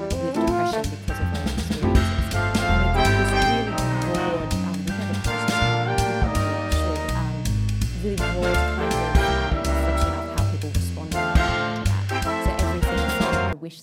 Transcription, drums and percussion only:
0.10 kick, hi-hat pedal, ride
0.34 ride
0.47 kick, ride
0.71 snare
0.84 kick, hi-hat pedal, ride
1.08 kick, ride
1.34 snare
1.46 snare
1.57 snare, hi-hat pedal
1.70 snare
1.83 floor tom
1.95 kick, snare, crash
2.19 kick
2.31 kick, hi-hat pedal, ride
2.54 snare, ride
3.05 kick, hi-hat pedal, ride
3.28 ride
3.42 kick, ride
3.78 kick, hi-hat pedal, ride
4.02 ride
4.14 kick, ride
4.51 kick, hi-hat pedal, ride
4.74 ride
4.87 kick, ride
5.00 snare
5.12 snare
5.24 kick, hi-hat pedal, ride
5.48 snare, ride
5.98 kick, hi-hat pedal, ride
6.22 kick
6.35 kick, ride
6.72 kick, hi-hat pedal, ride
6.95 ride
7.08 kick, ride
7.45 kick, hi-hat pedal, ride
7.69 ride
7.81 kick, ride
8.17 kick, hi-hat pedal, ride
8.41 snare
8.54 kick, ride
8.91 kick, hi-hat pedal, ride
9.15 kick, crash
9.52 kick
9.64 kick, hi-hat pedal, ride
10.01 kick, ride
10.38 kick, hi-hat pedal, ride
10.61 ride
10.74 kick, ride
11.12 kick, hi-hat pedal, ride
11.35 kick, crash
11.85 kick, hi-hat pedal, ride
12.09 ride
12.22 kick, ride
12.46 kick
12.59 kick, hi-hat pedal, ride
12.83 kick, ride
12.96 snare
13.08 snare
13.20 snare
13.32 floor tom, hi-hat pedal

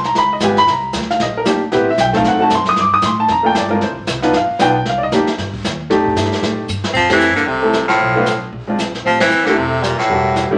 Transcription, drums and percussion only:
0.04 snare
0.15 brush sweep, snare
0.40 snare, hi-hat pedal
0.57 snare
0.67 brush sweep, snare
0.93 snare, hi-hat pedal
1.02 snare
1.11 snare
1.20 brush sweep, snare
1.45 snare, hi-hat pedal
1.72 brush sweep, snare
1.98 snare, hi-hat pedal
2.13 kick, snare
2.24 brush sweep, snare
2.50 snare, hi-hat pedal
2.65 snare
2.76 brush sweep, snare
3.02 snare, hi-hat pedal
3.28 brush sweep, snare
3.55 snare, hi-hat pedal
3.81 brush sweep, snare
4.07 snare, hi-hat pedal
4.22 snare
4.33 brush sweep, snare
4.59 snare, hi-hat pedal
4.85 brush sweep, snare
5.12 snare, hi-hat pedal
5.27 snare
5.38 brush sweep, snare
5.54 kick
5.64 snare, hi-hat pedal
5.90 brush sweep, snare
6.06 kick
6.16 snare, hi-hat pedal
6.25 snare
6.32 snare
6.34 snare
6.43 brush sweep, snare
6.68 hi-hat pedal
6.84 snare
6.94 brush sweep, kick, crash
7.09 snare, ride
7.20 hi-hat pedal
7.36 snare
7.47 brush sweep
7.73 snare, hi-hat pedal
7.89 snare
8.00 brush sweep
8.26 snare, hi-hat pedal
8.53 brush sweep
8.79 snare, hi-hat pedal
8.94 snare
9.05 brush sweep
9.20 snare, ride
9.31 hi-hat pedal
9.46 snare
9.57 brush sweep
9.83 snare, hi-hat pedal
9.99 snare
10.10 brush sweep
10.36 snare, hi-hat pedal

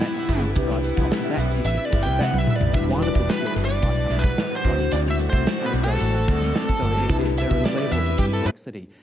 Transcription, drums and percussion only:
0.01 snare
0.29 kick, snare, closed hi-hat
0.42 closed hi-hat
0.56 kick, closed hi-hat
0.69 snare, closed hi-hat
0.84 closed hi-hat
0.97 kick, closed hi-hat
1.12 snare
1.39 closed hi-hat
1.51 closed hi-hat
1.65 closed hi-hat
1.92 kick, closed hi-hat
2.06 closed hi-hat
2.21 snare
2.34 high tom
2.47 mid tom
2.61 floor tom
2.74 kick, closed hi-hat
2.88 snare, closed hi-hat
3.03 closed hi-hat
3.15 kick, closed hi-hat
3.30 snare
3.56 closed hi-hat
3.69 closed hi-hat
3.82 kick, closed hi-hat
4.11 closed hi-hat
4.24 kick, snare, closed hi-hat
4.38 snare
4.65 kick, snare, closed hi-hat
4.78 snare, closed hi-hat
4.92 closed hi-hat
5.06 snare
5.19 closed hi-hat
5.32 kick, closed hi-hat
5.47 snare
5.74 closed hi-hat
5.87 closed hi-hat
6.00 closed hi-hat
6.28 kick, closed hi-hat
6.41 snare, closed hi-hat
6.56 snare
6.69 kick, closed hi-hat
6.83 closed hi-hat
6.96 snare, closed hi-hat
7.09 kick, closed hi-hat
7.23 snare, closed hi-hat
7.37 closed hi-hat
7.51 kick, closed hi-hat
7.66 snare
7.79 closed hi-hat
7.92 closed hi-hat
8.05 closed hi-hat
8.18 kick, closed hi-hat
8.32 closed hi-hat
8.46 closed hi-hat

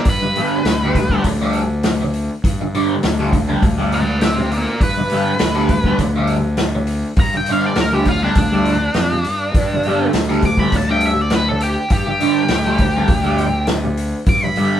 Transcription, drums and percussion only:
0.05 kick, open hi-hat
0.35 open hi-hat
0.65 snare, open hi-hat
0.95 kick, open hi-hat
1.10 kick
1.24 kick, open hi-hat
1.53 open hi-hat
1.83 snare, open hi-hat
2.13 open hi-hat
2.44 kick, open hi-hat
2.75 open hi-hat
3.03 snare, open hi-hat
3.33 kick, open hi-hat
3.62 kick, open hi-hat
3.92 open hi-hat
4.21 snare, open hi-hat
4.51 open hi-hat
4.81 kick, open hi-hat
5.09 open hi-hat
5.39 snare, open hi-hat
5.69 kick, open hi-hat
5.84 kick
5.99 kick, open hi-hat
6.27 open hi-hat
6.57 snare, open hi-hat
6.87 open hi-hat
7.16 kick, open hi-hat
7.46 open hi-hat
7.75 snare, open hi-hat
8.05 kick, open hi-hat
8.35 kick, open hi-hat
8.65 open hi-hat
8.94 snare, open hi-hat
9.24 open hi-hat
9.54 kick, open hi-hat
9.83 open hi-hat
10.13 snare, open hi-hat
10.42 kick, open hi-hat
10.57 kick
10.72 kick, open hi-hat
11.00 open hi-hat
11.30 snare, open hi-hat
11.60 open hi-hat
11.90 kick, open hi-hat
12.20 open hi-hat
12.48 snare, open hi-hat
12.78 kick, open hi-hat
13.08 kick, open hi-hat
13.38 open hi-hat
13.67 snare, open hi-hat
13.97 open hi-hat
14.26 kick, open hi-hat
14.56 open hi-hat

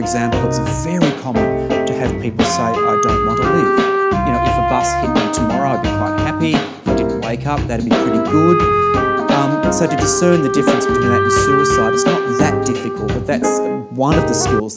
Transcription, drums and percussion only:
0.32 kick, closed hi-hat
0.66 kick, closed hi-hat
1.01 snare, closed hi-hat
1.36 kick, closed hi-hat
1.70 closed hi-hat
2.04 kick, closed hi-hat
2.39 snare, closed hi-hat
2.74 closed hi-hat
3.09 kick, closed hi-hat, maracas
3.30 maracas
3.42 kick, closed hi-hat, maracas
3.66 high conga, maracas
3.77 snare, closed hi-hat, maracas
3.99 maracas
4.11 kick, closed hi-hat, low conga, maracas
4.34 maracas
4.46 kick, closed hi-hat, maracas
4.68 maracas
4.80 closed hi-hat, maracas
5.04 high conga, maracas
5.15 snare, closed hi-hat, maracas
5.37 kick, closed hi-hat, high conga, maracas
5.50 closed hi-hat, low conga, maracas
5.73 maracas
5.84 kick, closed hi-hat, maracas
6.06 maracas
6.18 kick, closed hi-hat, maracas
6.40 high conga, maracas
6.52 snare, closed hi-hat, maracas
6.74 maracas
6.86 kick, closed hi-hat, low conga, maracas
7.09 maracas
7.22 closed hi-hat, maracas
7.44 maracas
7.56 kick, closed hi-hat, maracas
7.80 high conga, maracas
7.91 snare, closed hi-hat, maracas
8.14 high conga, maracas
8.25 closed hi-hat, low conga, maracas
8.48 maracas
8.60 kick, closed hi-hat, maracas
8.82 maracas
8.94 kick, closed hi-hat, maracas
9.17 high conga, maracas
9.28 snare, closed hi-hat, maracas
9.50 maracas
9.63 kick, closed hi-hat, low conga, maracas
9.86 maracas
9.98 kick, closed hi-hat, maracas
10.20 maracas
10.32 closed hi-hat, maracas
10.56 high conga, maracas
10.67 snare, closed hi-hat, maracas
10.89 kick, high conga, maracas
11.01 closed hi-hat, low conga, maracas
11.25 maracas
11.36 kick, closed hi-hat, maracas
11.58 maracas
11.70 kick, closed hi-hat, maracas
11.93 high conga, maracas
12.05 snare, closed hi-hat, maracas
12.27 high conga, maracas
12.39 kick, closed hi-hat, low conga, maracas
12.62 maracas
12.75 closed hi-hat, high conga, maracas
12.97 maracas
13.08 kick, closed hi-hat, maracas
13.32 high conga, maracas
14.12 kick, closed hi-hat, maracas
14.34 maracas
14.46 kick, closed hi-hat, maracas

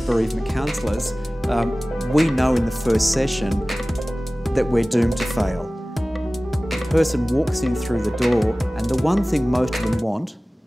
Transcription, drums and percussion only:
0.12 cross-stick
0.30 closed hi-hat
0.49 kick, closed hi-hat
0.68 clap, closed hi-hat
0.74 cross-stick, closed hi-hat
0.81 closed hi-hat
0.87 kick, closed hi-hat
0.93 closed hi-hat
1.00 closed hi-hat
1.06 closed hi-hat
1.25 closed hi-hat
1.44 kick, closed hi-hat
1.63 cross-stick
1.81 closed hi-hat
2.01 closed hi-hat
2.19 clap, closed hi-hat
2.29 cross-stick
2.38 kick, closed hi-hat
2.56 kick, closed hi-hat
2.76 closed hi-hat
2.80 closed hi-hat
2.85 closed hi-hat
2.90 closed hi-hat
2.95 kick, closed hi-hat
3.13 cross-stick
3.32 closed hi-hat
3.51 kick, closed hi-hat
3.70 clap, closed hi-hat
3.76 cross-stick, closed hi-hat
3.83 closed hi-hat
3.89 kick, closed hi-hat
3.95 closed hi-hat
4.02 closed hi-hat
4.07 closed hi-hat
4.27 closed hi-hat
4.46 kick, closed hi-hat
4.83 closed hi-hat
5.02 kick, closed hi-hat
5.12 closed hi-hat
5.21 clap, closed hi-hat
5.31 cross-stick, closed hi-hat
5.40 kick, closed hi-hat
5.97 kick, closed hi-hat
6.15 cross-stick
6.34 closed hi-hat
6.53 kick, closed hi-hat
6.72 clap, closed hi-hat
6.78 cross-stick, closed hi-hat
6.85 closed hi-hat
6.91 kick, closed hi-hat
6.97 closed hi-hat
7.03 closed hi-hat
7.09 closed hi-hat
7.28 closed hi-hat
7.47 kick, closed hi-hat
7.66 cross-stick
7.85 closed hi-hat
8.04 closed hi-hat
8.23 clap, closed hi-hat
8.32 cross-stick
8.42 kick, closed hi-hat
8.60 kick, closed hi-hat
8.79 closed hi-hat
8.84 closed hi-hat
8.89 closed hi-hat
8.94 closed hi-hat
8.98 kick, closed hi-hat
9.17 cross-stick
9.36 closed hi-hat
9.55 kick, closed hi-hat
9.74 clap, closed hi-hat
9.80 cross-stick, closed hi-hat
9.86 closed hi-hat
9.93 kick, closed hi-hat
9.99 closed hi-hat

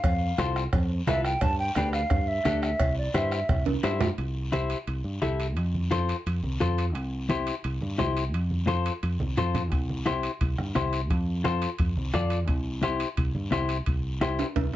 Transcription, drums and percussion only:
0.04 bombo low, bombo rim, cowbell, long guiro
0.38 bombo rim, cowbell, high conga, short guiro
0.56 bombo rim, short guiro
0.73 bombo low, bombo rim, cowbell, high conga, low conga, long guiro
1.07 bombo rim, cowbell, high conga, low timbale, short guiro
1.25 bombo rim, short guiro
1.41 bombo low, bombo rim, cowbell, high conga, low conga, long guiro
1.75 bombo rim, cowbell, high conga, short guiro
1.93 bombo rim, short guiro
2.10 bombo low, bombo rim, cowbell, high conga, low conga, long guiro
2.45 bombo rim, cowbell, high conga, short guiro
2.62 bombo rim, short guiro
2.80 bombo low, bombo rim, cowbell, high conga, long guiro
3.14 bombo rim, cowbell, high conga, short guiro
3.31 bombo rim, short guiro
3.49 bombo low, bombo rim, cowbell, high conga, low conga, long guiro
3.66 high conga, high timbale
3.83 bombo rim, cowbell, low timbale, short guiro
4.01 bombo rim, low conga, low timbale, short guiro
4.18 high conga, high timbale, long guiro
4.52 high conga, high timbale, short guiro
4.70 high timbale, short guiro
4.87 high conga, high timbale, long guiro
5.22 high conga, high timbale, short guiro
5.40 high timbale, short guiro
5.56 high conga, high timbale, long guiro
5.74 high conga
5.91 high conga, high timbale, short guiro
6.09 high timbale, short guiro
6.26 high conga, high timbale, long guiro
6.43 high conga
6.60 high conga, high timbale, short guiro
6.78 high timbale, short guiro
6.95 high conga, high timbale, long guiro
7.29 high conga, high timbale, short guiro
7.47 high timbale, short guiro
7.64 high conga, high timbale, long guiro
7.81 high conga
7.99 high conga, high timbale, low timbale, short guiro
8.17 high timbale, short guiro
8.34 high conga, high timbale, long guiro
8.51 high conga
8.67 high conga, high timbale, short guiro
8.86 high timbale, short guiro
9.03 high conga, high timbale, long guiro
9.20 high conga
9.37 low conga, high timbale, short guiro
9.54 low conga, high timbale, short guiro
9.72 bombo low, high conga, high timbale, long guiro
9.89 high conga
10.06 bombo rim, high conga, high timbale, short guiro
10.23 high timbale, short guiro
10.41 bombo low, high conga, high timbale, long guiro
10.58 bombo rim, high conga
10.75 bombo rim, high conga, high timbale, short guiro
10.93 high timbale, short guiro
11.10 bombo low, high conga, high timbale, long guiro
11.45 bombo rim, high conga, high timbale, short guiro
11.62 high timbale, short guiro
11.79 bombo low, high conga, high timbale, long guiro
11.97 high conga
12.14 bombo rim, high conga, high timbale, short guiro
12.30 high timbale, short guiro
12.48 bombo low, high conga, high timbale, long guiro
12.83 bombo rim, high conga, high timbale, short guiro
13.00 high timbale, short guiro
13.17 bombo low, high conga, high timbale, long guiro
13.35 high conga
13.52 bombo rim, high conga, high timbale, short guiro
13.69 high timbale, short guiro
13.86 bombo low, high conga, high timbale, long guiro
14.21 bombo rim, high conga, high timbale, short guiro
14.39 high timbale, short guiro
14.56 bombo low, high conga, high timbale, long guiro

